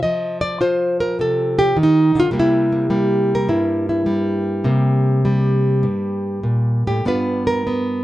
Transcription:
0.03 F3 D#5
0.41 D5
0.61 F4 C5
1.00 A#4
1.19 C3 A4
1.59 G4
1.77 D#3
1.83 D#4
2.15 D3
2.20 F4
2.31 C3 G3 A#3
2.39 E4
2.72 A#3
2.90 G3 A#3
3.35 A#4
3.48 G2 E4
3.89 E4
4.06 G3
4.64 C3 A#3
5.25 G3
5.83 G2
6.43 A#2
6.87 A2 G4
7.05 G2 B3 D4 F4 B4
7.47 A#4
7.67 B3

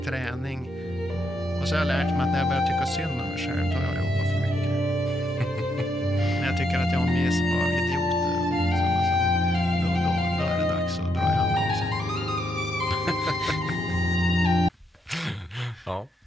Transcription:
Already playing: A#1 F2 A#3 D4 F4 G4 A#4 C5 D5
0.24 G4
0.53 A#3
0.67 A#4
0.84 F2
1.10 A#1 D5
1.35 F2
1.57 A#3
1.82 D4
2.01 A#4 G5
2.26 C5
2.48 A#4
2.71 C5
2.88 A#4 F5
3.13 D4
3.34 A#3
3.53 F2
3.71 E5
3.75 C2
3.96 G2
4.15 A#3
4.36 D4
4.54 A4 D5
4.76 C5
4.97 A4
5.19 C5
5.37 A4 C5
5.60 D4
5.77 A#3 D5
6.01 G2
6.19 A#1 F5
6.43 F2
6.66 A3
6.88 D4
7.08 F4 A#5
7.30 D5
7.52 F4
7.73 D5
7.91 F4 A5
8.15 D4
8.33 A3
8.54 F2 F5
8.72 A#1 G5
8.95 F2
9.15 C4
9.35 D#4
9.54 F4 F5
9.75 C5
9.95 F4 G5
10.17 C5 F5
10.37 F4 D#5
10.57 D#4
10.78 C4
10.98 F2
11.18 G#1 G5
11.40 D#2
11.56 A#5
11.60 C4
11.70 G#5
11.80 D#4 A#5
11.92 C6
12.00 G4 D6
12.09 D#6
12.17 F6
12.21 C5
12.28 D#6
12.39 G4 D6
12.64 C5
12.80 G4 C6
13.04 D#4
13.25 C4
13.45 D#2
13.64 A#1 A#5
13.87 F2
14.06 C4
14.28 D4
14.46 F4 G5

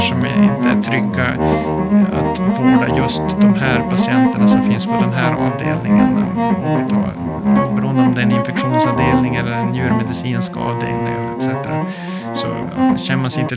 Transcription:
0.10 F#2
0.22 C#3
0.34 G#3
0.47 C#3
0.59 B2
0.71 G#2
0.84 A#2
0.97 G#2
1.09 F#2
1.24 F2
1.36 D#2
1.51 A#3
1.64 D#2
1.78 F#3
1.89 G#3
2.01 F#3
2.12 D#2
2.25 A#3
2.37 F#3
2.49 A#3
2.62 C4
2.75 A#3
2.87 D#2
3.00 A#3
3.13 D#2
3.25 F#3
3.37 G#3
3.49 F#3
3.61 D#2
3.74 A#3
3.86 F#3
4.00 A#3
4.12 C4
4.24 A#3
4.37 G#2
4.51 C4
4.63 G#2
4.75 F#3
4.88 A#3
4.99 F#3
5.12 F3
5.24 D#3
5.36 C3
5.48 C#3
5.61 D#3
5.73 F3
5.85 G#2
5.98 C4
6.12 G#2
6.24 F#3
6.36 A#3
6.50 F#3
6.62 D#3
6.75 C3
6.88 G#2
7.00 F#2
7.14 F2
7.27 D#2
7.41 C#2
7.56 C#4
7.69 C#2
7.82 F3
7.95 C4
8.08 F3
8.19 C#2
8.32 C#4
8.45 F3
8.58 C#4
8.71 D#4
8.84 C#4
8.96 D#2
9.11 C4
9.23 D#2
9.36 F#3
9.49 A#3
9.63 F#3
9.75 F2
9.90 A3
10.04 F2
10.17 F3
10.32 F#3
10.44 F3
10.56 A#2
11.39 C3
11.54 C#3
11.67 D#3
11.81 F#3
11.94 F3
12.07 F#3
12.22 A#2
12.36 C#4
12.50 A#2
12.64 F3
12.78 C4
12.91 F3
13.05 F#3
13.18 F3
13.33 D#3
13.46 C#3

